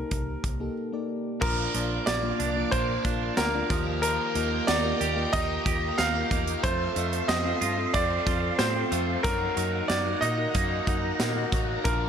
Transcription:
Already playing: fm electric piano C3 A#3 D#4 G4 A4 A#4 A5, grand piano A#4
0.11 fingered electric bass C2, kick, closed hi-hat
0.44 fingered electric bass C2, kick, closed hi-hat
0.60 fm electric piano A#3 D#4 G4 A4
0.92 fm electric piano A#3 D#4 G4 D5
1.40 fingered electric bass A#1, overdriven electric guitar A#2 F3, fm electric piano A#2 A#3 D4 F4 D5, clean electric guitar F3, grand piano A#4, string machine A#4 D5 F5 D6, kick, crash
1.45 overdriven electric guitar A#3
1.74 fingered electric bass A#1, clean electric guitar F3, fm electric piano A#3 D4 F4 D5, closed hi-hat
2.06 fingered electric bass A#1, clean electric guitar A#3, grand piano D5, snare, closed hi-hat, tambourine
2.23 fm electric piano A#3 D4 F4 D5
2.39 fingered electric bass C2, clean electric guitar D4, closed hi-hat
2.56 fm electric piano A#3 D4 F4 D5
2.71 fingered electric bass A#1, overdriven electric guitar A#2 F3 A#3, clean electric guitar A#3, grand piano C5, kick, closed hi-hat
3.05 fingered electric bass A#1, fm electric piano A#3 D4 F4 F5, clean electric guitar D4, kick, closed hi-hat
3.37 fingered electric bass D2, clean electric guitar A#3, grand piano A#4, snare, closed hi-hat, tambourine
3.53 fm electric piano A#3 D4 F4 D5
3.70 fingered electric bass D#2, fm electric piano D#3 A#3 F4 G4 D#5, clean electric guitar F3, overdriven electric guitar A#3 D#4, string machine F5 G5 A#5, kick, closed hi-hat
4.01 overdriven electric guitar D#3 A#3, clean electric guitar F3, grand piano A#4, closed hi-hat
4.06 overdriven electric guitar D#4
4.35 fingered electric bass D#2, fm electric piano A#3 F4 G4 D#5, clean electric guitar A#3, closed hi-hat
4.67 fingered electric bass D#2, clean electric guitar D#4, grand piano D5, snare, closed hi-hat, tambourine
4.84 fm electric piano A#3 F4 G4 D#5
5.01 fingered electric bass D#2, clean electric guitar G4, closed hi-hat
5.17 fm electric piano A#3 F4 G4 D#5
5.32 fingered electric bass D#2, overdriven electric guitar D#3 A#3 D#4, clean electric guitar D#4, grand piano D#5, kick, closed hi-hat
5.65 fingered electric bass D#2, fm electric piano A#3 F4 G4 D#5, clean electric guitar G4, kick, closed hi-hat
5.98 fingered electric bass D#2, clean electric guitar D#4, grand piano F5, snare, closed hi-hat, tambourine
6.14 fm electric piano A#3 F4 G4 D#5
6.31 fingered electric bass E2, clean electric guitar A#3, overdriven electric guitar A#3 D#4, kick, closed hi-hat
6.47 closed hi-hat
6.62 fingered electric bass F2, overdriven electric guitar F3 C4, clean electric guitar A3, fm electric piano C4 F4 A4 F5, string machine A4 C5 C6, grand piano C5, kick, closed hi-hat
6.67 overdriven electric guitar F4
6.96 fingered electric bass F2, clean electric guitar A3, fm electric piano C4 F4 A4 D#5, closed hi-hat
7.13 closed hi-hat
7.28 fingered electric bass F2, clean electric guitar C4, grand piano D#5, snare, closed hi-hat, tambourine
7.45 fm electric piano C4 F4 A4 F5
7.61 fingered electric bass G2, clean electric guitar F4, closed hi-hat
7.78 fm electric piano C4 F4 A4 F5
7.93 fingered electric bass F2, overdriven electric guitar F3 C4 F4, clean electric guitar C4, grand piano D5, kick, closed hi-hat
8.26 fingered electric bass F2, fm electric piano C4 F4 A4 G5, clean electric guitar F4, kick, closed hi-hat
8.59 fingered electric bass A2, clean electric guitar C4, grand piano C5, snare, closed hi-hat, tambourine
8.75 fm electric piano C4 F4 A4 G5
8.91 fingered electric bass F2, clean electric guitar A3, overdriven electric guitar C4 F4, closed hi-hat
9.23 fingered electric bass F#2, overdriven electric guitar D#3 A#3, clean electric guitar F#3, fm electric piano D#4 F#4 A#4 F#5, string machine D#4 A#4 F#5 A#5, grand piano A#4, kick, closed hi-hat
9.28 overdriven electric guitar D#4
9.56 fingered electric bass F#2, clean electric guitar F#3, fm electric piano D#4 F#4 A#4 F#5, closed hi-hat
9.88 fingered electric bass F#2, clean electric guitar A#3, grand piano D5, snare, closed hi-hat, tambourine
10.05 fm electric piano D#4 F#4 A#4 F#5
10.21 fingered electric bass A#2, clean electric guitar D#4, grand piano D#5, closed hi-hat
10.38 fm electric piano D#4 F#4 A#4 D#5
10.54 fingered electric bass F#2, overdriven electric guitar D#3 A#3 D#4, clean electric guitar A#3, kick, closed hi-hat
10.87 fingered electric bass F#2, fm electric piano D#4 F#4 A#4 F#5, clean electric guitar D#4, kick, closed hi-hat
11.19 fingered electric bass A#2, clean electric guitar A#3, snare, closed hi-hat, tambourine
11.36 fm electric piano D#4 F#4 A#4 F#5
11.52 fingered electric bass A1, clean electric guitar F#3, overdriven electric guitar A#3 D#4, kick, closed hi-hat
11.84 fingered electric bass A#1, overdriven electric guitar A#2 F3, fm electric piano A#2 D4 F4 F5, clean electric guitar F3, grand piano A#4, string machine D5 F5 D6, kick, closed hi-hat
11.88 overdriven electric guitar A#3

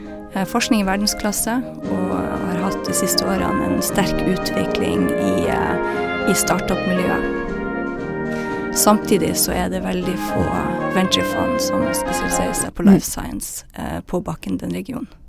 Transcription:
Already playing: tuba G#2, trumpet section G#4
0.04 french horn section G#3 C4 D#4, woodwind section G#4 C5, snare
0.29 tuba D#2, woodwind section C5, concert bass drum
0.55 french horn section G#3 C4 D#4, snare
0.81 tuba G#2, concert bass drum, snare
1.06 french horn section G#3 C4 D#4, woodwind section F5
1.32 tuba D#2, woodwind section D#5, concert bass drum, snare
1.59 french horn section G#3 C4 D#4
1.82 tuba G2, trombone section G3 A#3, euphonium G4, woodwind section G4 A#4, trumpet section D#5, flute section D#5, concert bass drum, snare, crash
2.10 french horn section A#3 D#4, snare
2.34 tuba G2, euphonium D#4, concert bass drum, snare
2.60 french horn section A#3 D#4, trumpet section C5, flute section C5, snare
2.74 snare
2.86 tuba F2, trombone section F3 G#3, euphonium F4, woodwind section F4 G#4, trumpet section D5, flute section D5, concert bass drum, snare
3.11 french horn section G#3 D4 F4, snare
3.24 flute section F5, trumpet section F5, snare
3.37 tuba F2, flute section C5, trumpet section C5, concert bass drum, snare
3.63 french horn section G#3 D4 F4
3.74 flute section D5, trumpet section D5, snare
3.88 tuba D#2, trombone section D#3 G3, euphonium G4, woodwind section G4 A#4, flute section D#5, trumpet section D#5, concert bass drum, snare, crash
4.14 french horn section G3 A#3 G4, euphonium D#4, snare
4.40 tuba A#1, euphonium D#4, concert bass drum, snare
4.66 french horn section G3 A#3 G4, euphonium G#4, snare
4.79 snare
4.90 tuba A#1, trombone section F3 G#3, woodwind section F4 G#4, flute section D5, trumpet section D5, concert bass drum, snare
5.18 french horn section G#3 A#3 F4, snare
5.31 snare
5.42 tuba F2, euphonium G4, flute section A#4, trumpet section A#4, concert bass drum, snare
5.68 french horn section G#3 A#3 F4, euphonium F4
5.82 snare
5.93 tuba F2, euphonium G#4, trumpet section F5, flute section F5, concert bass drum, snare, crash
6.19 euphonium G#3, french horn section G#3 C4 F4, snare
6.44 tuba C2, euphonium C4, concert bass drum, snare
6.69 french horn section G#3 C4 F4, euphonium D#4, trumpet section D#5, flute section D#5, snare
6.83 snare
6.95 tuba C#2, trombone section F3 A#3, euphonium F4, woodwind section F4 A#4, trumpet section C#5, flute section C#5, concert bass drum, snare
7.21 french horn section F3 A#3 F4, snare
7.35 snare
7.46 tuba C#2, euphonium G4, trumpet section A#4, flute section A#4, concert bass drum, snare
7.71 french horn section F3 A#3 F4, euphonium F4
7.85 snare
7.96 tuba D#2, trombone section G3 A#3, euphonium D#4, woodwind section G4 A#4, trumpet section A#4, flute section A#4, concert bass drum, snare, crash
8.23 french horn section G3 A#3 D#4, snare
8.48 tuba A#1, concert bass drum, snare
8.73 french horn section G3 A#3 D#4, snare
8.88 snare
8.99 tuba D#2, concert bass drum, snare
9.26 french horn section G3 A#3 D#4
9.51 tuba A#1, concert bass drum, snare
9.76 french horn section G3 A#3 D#4
10.01 tuba G#2, woodwind section D#4 C5, trumpet section G#4, flute section G#5, concert bass drum, snare, crash
10.27 trombone section D#3 C4, french horn section G#3 C4 D#4, snare
10.41 snare
10.53 tuba D#2, euphonium F4, concert bass drum, snare
10.78 trombone section D#3 C4, french horn section G#3 C4 D#4, trumpet section C#5, flute section C#6, snare
11.03 tuba G2, woodwind section E4 C5, euphonium E4, trumpet section C5, flute section C6, concert bass drum
11.29 trombone section E3 A#3, french horn section A#3 C4 E4, snare
11.54 tuba G2, euphonium C4, concert bass drum, snare
11.79 trombone section E3 A#3, french horn section A#3 C4 E4, trumpet section A#4, flute section A#5, snare
12.05 tuba F2, woodwind section F4 C5, euphonium F4, trumpet section G#4, flute section G#5, concert bass drum, snare, crash
12.30 trombone section F3 C4, french horn section G#3 C4 F4, euphonium C#4, snare
12.44 snare
12.57 tuba C2, euphonium C4, concert bass drum, snare

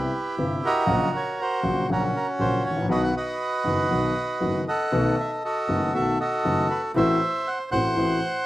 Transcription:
Already playing: bandoneon E4 G4 B4
0.38 double bass G1, grand piano G1 G2 C3 G3 B3 E4
0.65 bandoneon F#4 A#4 D#5
0.86 grand piano A#1 A#2 C#3 F#3 A#3 F#4, double bass A#1
1.17 bandoneon C#5
1.41 bandoneon F#4 C5
1.63 grand piano A#1 A#2 C#3 F#3 A#3 F#4, double bass A#1
1.88 double bass A#1, grand piano A#1 A#2 C#3 F#3 A#3 F#4, bandoneon C#4 F#4 A#4
2.16 bandoneon A#4
2.39 double bass A#1, grand piano A#1 A#2 C#3 F#3 A#3 F#4, bandoneon C5
2.64 double bass A1, bandoneon C#5
2.70 grand piano G#1
2.77 grand piano A1
2.82 grand piano A#1
2.88 grand piano B1 B2 D#3 F#3 B3 F#4, double bass B1, bandoneon F#4 B4 D#5
3.04 bandoneon F#5
3.16 bandoneon F#4 B4 D#5
3.64 grand piano F#1 F#2 D#3 F#3 B3 F#4, double bass F#1
3.90 double bass B1, grand piano B1 B2 D#3 F#3 B3 F#4
4.41 grand piano F#1 F#2 D#3 F#3 B3 F#4, double bass F#1
4.68 bandoneon A4 D#5 F#5
4.92 double bass B1, grand piano B1 B2 D#3 A3 B3 F#4
5.20 bandoneon E5
5.44 bandoneon F#4 A4 D#5
5.68 double bass F#1, grand piano F#1 F#2 D#3 A3 B3 F#4
5.94 double bass B1, grand piano B1 B2 D#3 A3 B3 F#4, bandoneon A4 E5
6.20 bandoneon F#4 A4 D#5
6.44 double bass F#1, grand piano F#1 F#2 D#3 A3 B3 F#4
6.70 bandoneon B4
6.95 double bass A1, grand piano A1 A2 E3 A3 C4 F#4, bandoneon C5 E5
7.47 bandoneon F#5
7.71 double bass A1, grand piano A1 A2 E3 A3 C4 F#4, bandoneon C5 F#5
7.96 double bass A1, grand piano A1 A2 E3 A3 C4 F#4

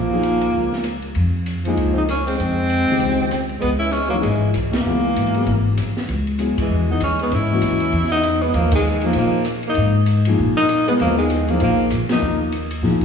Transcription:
Already playing: upright bass A#1, alto saxophone F3, tenor saxophone A#3
0.12 grand piano F3 A#3 D#4 G#4
0.23 hi-hat pedal, ride
0.41 ride
0.53 upright bass C#2
0.73 snare
0.84 cross-stick, hi-hat pedal, ride
1.02 ride
1.15 upright bass F2, ride
1.46 hi-hat pedal, ride
1.64 alto saxophone F3, grand piano F3 A#3 D#4 G#4, tenor saxophone G#3, ride
1.77 upright bass C#2, ride
1.93 alto saxophone C4
1.98 tenor saxophone D#4
2.07 alto saxophone A#3, tenor saxophone C#4, cross-stick, hi-hat pedal, ride
2.27 alto saxophone G#3, tenor saxophone C4, ride
2.37 upright bass F2, alto saxophone G#3, tenor saxophone C4, ride
2.70 hi-hat pedal, ride
2.88 grand piano C#3 D#3 G#3 G4, muted upright bass stroke, ride
3.00 upright bass C#2, ride
3.31 cross-stick, hi-hat pedal, ride
3.49 ride
3.60 upright bass C#2, alto saxophone G#3, tenor saxophone B3, ride
3.79 alto saxophone C#4, tenor saxophone E4
3.91 alto saxophone G#3, tenor saxophone C#4, hi-hat pedal, ride
4.09 grand piano E3, alto saxophone F#3, tenor saxophone A#3
4.13 grand piano A#3 D#4 F#4
4.20 upright bass G#1, alto saxophone E3, tenor saxophone G#3, ride
4.54 upright bass C2, cross-stick, hi-hat pedal, ride
4.70 alto saxophone E3, tenor saxophone A#3, snare, ride
4.85 upright bass C#2, grand piano F#3 B3 E4 G#4
5.16 upright bass G#2, hi-hat pedal, ride
5.34 grand piano F#3 B3 E4 G#4, ride
5.46 upright bass G#1, ride
5.77 upright bass C2, cross-stick, hi-hat pedal, ride
5.97 snare
6.09 upright bass C#2, ride
6.27 ride
6.39 grand piano F#3 B3 E4 G#4, hi-hat pedal, ride
6.57 alto saxophone E3, tenor saxophone G#3, muted upright bass stroke, kick, ride
6.70 upright bass E2
6.90 alto saxophone B3, tenor saxophone D#4
7.00 upright bass D#2, alto saxophone G#3, tenor saxophone C#4, cross-stick, hi-hat pedal, ride
7.19 alto saxophone G#3, tenor saxophone B3, ride
7.31 upright bass G#2, alto saxophone C#4, tenor saxophone E4, ride
7.52 grand piano E3 A#3 F#4 D#5
7.61 upright bass D#2, hi-hat pedal, ride
7.80 ride
7.92 upright bass E2, ride
8.04 snare
8.11 alto saxophone B3, tenor saxophone D#4, snare
8.23 cross-stick, hi-hat pedal, ride
8.42 alto saxophone G#3, tenor saxophone B3, ride
8.53 upright bass D#2, alto saxophone F3, tenor saxophone A#3, ride
8.72 alto saxophone D#3, tenor saxophone G#3, kick, ride
8.83 hi-hat pedal
9.01 grand piano F3 A#3 D#4 G#4, alto saxophone F3, ride
9.06 tenor saxophone A#3
9.13 upright bass A#2, alto saxophone F3, ride
9.18 tenor saxophone A#3
9.45 cross-stick, hi-hat pedal, ride
9.63 ride
9.67 alto saxophone A#3, tenor saxophone D#4
9.75 upright bass G#2, ride
10.06 hi-hat pedal, ride
10.25 grand piano F3 A#3 D#4 G#4, ride
10.39 upright bass A#2
10.57 alto saxophone A#3, tenor saxophone D#4
10.69 cross-stick, hi-hat pedal, ride
10.87 alto saxophone G#3, grand piano G#3 B3 E4 A#4, tenor saxophone B3, ride
11.00 upright bass D#2, alto saxophone F3, tenor saxophone A#3, ride
11.18 alto saxophone D#3, tenor saxophone G#3
11.30 hi-hat pedal, ride
11.48 alto saxophone F3, grand piano F3 A#3 D#4 G#4, tenor saxophone A#3, ride
11.60 upright bass A#1, alto saxophone F3, tenor saxophone A#3, ride
11.90 upright bass A#2, cross-stick, hi-hat pedal, ride
12.09 grand piano F3 A#3 D#4 A#4, alto saxophone A#3, tenor saxophone D#4, snare, ride
12.22 upright bass D#2
12.52 hi-hat pedal, ride
12.71 ride
12.82 upright bass A#1, grand piano F3 A#3 D#4 G#4, snare
13.01 kick, ride

